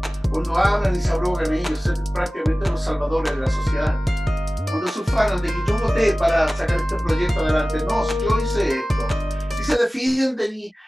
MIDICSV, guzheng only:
0, 0, Header, 1, 2, 480
1, 0, Start_track
1, 0, Key_signature, -2, "minor"
1, 0, Tempo, 402685
1, 1011, Time_signature, 4, 2, 24, 8
1, 11666, End_track
2, 0, Start_track
2, 0, Title_t, "Guzheng"
2, 0, Program_c, 0, 107
2, 0, Note_on_c, 0, 70, 74
2, 0, Note_on_c, 0, 72, 74
2, 0, Note_on_c, 0, 74, 84
2, 280, Note_off_c, 0, 72, 0
2, 285, Note_on_c, 0, 72, 76
2, 771, Note_off_c, 0, 70, 0
2, 775, Note_on_c, 0, 70, 81
2, 1011, Note_on_c, 0, 77, 105
2, 1254, Note_on_c, 0, 75, 84
2, 1326, Note_off_c, 0, 74, 0
2, 1729, Note_on_c, 0, 74, 68
2, 1800, Note_off_c, 0, 75, 0
2, 2203, Note_off_c, 0, 70, 0
2, 2208, Note_on_c, 0, 70, 75
2, 2644, Note_off_c, 0, 72, 0
2, 2692, Note_on_c, 0, 72, 79
2, 2925, Note_off_c, 0, 74, 0
2, 2930, Note_on_c, 0, 74, 98
2, 2995, Note_off_c, 0, 77, 0
2, 3168, Note_on_c, 0, 75, 79
2, 3240, Note_off_c, 0, 74, 0
2, 3650, Note_on_c, 0, 74, 78
2, 3721, Note_off_c, 0, 75, 0
2, 4126, Note_off_c, 0, 72, 0
2, 4130, Note_on_c, 0, 72, 69
2, 4365, Note_off_c, 0, 70, 0
2, 4370, Note_on_c, 0, 70, 79
2, 4851, Note_on_c, 0, 77, 100
2, 5085, Note_on_c, 0, 75, 69
2, 5157, Note_off_c, 0, 74, 0
2, 5568, Note_on_c, 0, 74, 89
2, 5639, Note_off_c, 0, 75, 0
2, 6044, Note_off_c, 0, 70, 0
2, 6049, Note_on_c, 0, 70, 75
2, 6490, Note_off_c, 0, 72, 0
2, 6531, Note_on_c, 0, 72, 78
2, 6767, Note_off_c, 0, 74, 0
2, 6772, Note_on_c, 0, 74, 106
2, 6835, Note_off_c, 0, 77, 0
2, 7015, Note_on_c, 0, 75, 83
2, 7087, Note_off_c, 0, 74, 0
2, 7493, Note_on_c, 0, 74, 84
2, 7565, Note_off_c, 0, 75, 0
2, 7960, Note_off_c, 0, 72, 0
2, 7965, Note_on_c, 0, 72, 77
2, 8451, Note_off_c, 0, 70, 0
2, 8456, Note_on_c, 0, 70, 84
2, 8690, Note_on_c, 0, 77, 109
2, 8934, Note_on_c, 0, 75, 82
2, 9006, Note_off_c, 0, 74, 0
2, 9409, Note_on_c, 0, 74, 70
2, 9481, Note_off_c, 0, 75, 0
2, 9883, Note_off_c, 0, 70, 0
2, 9888, Note_on_c, 0, 70, 73
2, 10324, Note_off_c, 0, 72, 0
2, 10372, Note_on_c, 0, 72, 76
2, 10606, Note_off_c, 0, 74, 0
2, 10611, Note_on_c, 0, 74, 99
2, 10674, Note_off_c, 0, 77, 0
2, 10849, Note_on_c, 0, 75, 81
2, 10921, Note_off_c, 0, 74, 0
2, 11330, Note_on_c, 0, 74, 82
2, 11401, Note_off_c, 0, 75, 0
2, 11666, Note_off_c, 0, 70, 0
2, 11666, Note_off_c, 0, 72, 0
2, 11666, Note_off_c, 0, 74, 0
2, 11666, End_track
0, 0, End_of_file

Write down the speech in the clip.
Cuando hablan y se abrogan ellos, ser prácticamente los salvadores de la sociedad. Cuando se ufanan de que yo voté para sacar este proyecto adelante, no, yo hice esto. Y se defienden y,